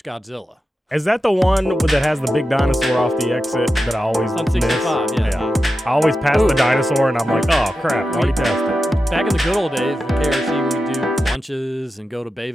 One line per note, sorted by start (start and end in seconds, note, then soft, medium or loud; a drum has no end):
1.42 7.01 A3 medium
1.42 7.01 C5 medium
1.42 7.01 E5 medium
1.42 11.35 G5 medium
1.42 11.35 B5 medium
1.42 kick loud
1.57 closed hi-hat soft
1.65 1.80 E4 medium
1.65 1.80 G4 medium
1.65 1.80 A4 medium
1.65 1.80 C5 medium
1.80 kick loud
1.80 closed hi-hat medium
1.89 clap loud
2.04 closed hi-hat soft
2.27 2.35 E4 medium
2.27 2.35 G4 medium
2.27 2.35 A4 medium
2.27 2.35 E5 medium
2.27 closed hi-hat medium
2.59 2.94 E4 medium
2.59 2.94 G4 medium
2.59 2.94 A4 medium
2.59 2.94 C5 loud
2.59 kick loud
2.74 closed hi-hat medium
2.82 clap loud
2.97 3.51 E4 medium
2.97 3.51 G4 medium
2.97 3.51 A4 medium
2.97 3.51 C5 medium
3.21 closed hi-hat medium
3.44 closed hi-hat soft
3.53 3.62 E4 medium
3.53 3.62 G4 medium
3.53 3.62 A4 medium
3.53 3.62 C5 medium
3.68 kick medium
3.68 closed hi-hat medium
3.76 clap loud
3.91 closed hi-hat medium
4.14 4.21 E4 medium
4.14 4.21 G4 medium
4.14 4.21 A4 medium
4.14 4.21 C5 loud
4.14 closed hi-hat medium
4.23 4.38 E4 medium
4.23 4.38 G4 medium
4.23 4.38 A4 medium
4.23 4.38 C5 medium
4.38 closed hi-hat soft
4.47 kick loud
4.61 4.68 E4 medium
4.61 4.68 G4 medium
4.61 4.68 A4 medium
4.61 4.68 C5 medium
4.61 closed hi-hat medium
4.70 4.91 E4 medium
4.70 4.91 G4 medium
4.70 4.92 A4 medium
4.70 4.91 C5 medium
4.70 clap loud
4.94 5.08 E4 medium
4.94 5.08 G4 medium
4.94 5.08 A4 medium
4.94 5.08 C5 medium
5.08 closed hi-hat medium
5.17 kick loud
5.32 closed hi-hat soft
5.40 5.55 E4 medium
5.40 5.55 G4 medium
5.40 5.55 A4 medium
5.40 5.55 C5 medium
5.55 kick loud
5.55 closed hi-hat medium
5.64 clap loud
5.79 closed hi-hat soft
6.02 6.11 E4 medium
6.02 6.11 G4 medium
6.02 6.11 A4 medium
6.02 6.11 E5 medium
6.02 closed hi-hat medium
6.34 6.69 E4 medium
6.34 6.69 G4 medium
6.34 6.69 A4 medium
6.34 6.69 C5 loud
6.34 kick loud
6.49 closed hi-hat medium
6.58 clap loud
6.73 7.04 E4 medium
6.73 7.04 G4 medium
6.73 7.04 A4 medium
6.73 7.04 C5 loud
6.96 closed hi-hat medium
7.04 11.35 E4 medium
7.04 11.35 D5 medium
7.04 11.35 F#5 medium
7.19 closed hi-hat soft
7.28 7.37 B3 medium
7.28 7.37 D4 medium
7.28 7.37 E4 medium
7.28 7.37 G4 medium
7.43 kick loud
7.43 closed hi-hat medium
7.51 clap loud
7.66 closed hi-hat medium
7.90 7.96 B3 medium
7.90 7.96 D4 medium
7.90 7.96 E4 medium
7.90 7.96 G4 loud
7.90 closed hi-hat medium
7.98 8.13 B3 medium
7.98 8.13 D4 medium
7.98 8.13 E4 medium
7.98 8.13 G4 medium
8.13 closed hi-hat soft
8.22 kick loud
8.37 8.43 B3 medium
8.37 8.43 D4 medium
8.37 8.43 E4 medium
8.37 8.43 G4 medium
8.37 closed hi-hat medium
8.45 8.67 B3 medium
8.45 8.67 D4 medium
8.45 8.67 E4 medium
8.45 8.67 G4 medium
8.45 clap loud
8.69 8.83 B3 medium
8.69 8.83 D4 medium
8.69 8.83 E4 medium
8.69 8.83 G4 medium
8.83 closed hi-hat medium
8.92 kick loud
9.07 closed hi-hat soft
9.15 9.30 B3 medium
9.15 9.30 D4 medium
9.15 9.30 E4 medium
9.15 9.30 G4 medium
9.15 cross-stick medium
9.30 kick loud
9.30 closed hi-hat medium
9.39 clap loud
9.54 closed hi-hat medium
9.77 9.86 B3 medium
9.77 9.86 D4 medium
9.77 9.86 E4 medium
9.77 9.86 B4 medium
9.77 closed hi-hat medium
10.01 cross-stick medium
10.09 10.44 B3 medium
10.09 10.44 D4 medium
10.09 10.44 E4 medium
10.09 10.44 G4 loud
10.09 kick medium
10.24 closed hi-hat medium
10.33 clap loud
10.47 11.01 B3 medium
10.47 11.01 D4 medium
10.47 11.01 E4 medium
10.47 11.01 G4 medium
10.71 closed hi-hat medium
10.94 closed hi-hat medium
11.03 11.12 B3 medium
11.03 11.12 D4 medium
11.03 11.12 E4 medium
11.03 11.12 G4 medium
11.03 cross-stick medium
11.18 kick medium
11.18 closed hi-hat medium
11.26 clap loud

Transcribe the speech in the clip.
Godzilla. Is that the one that has the big dinosaur off the exit that I always It's on miss? 65, yeah. Mhm. I always pass Ooh. the dinosaur and I'm like, oh crap, we- already passed it. Back in the good old days when KRC we do lunches and go to Bave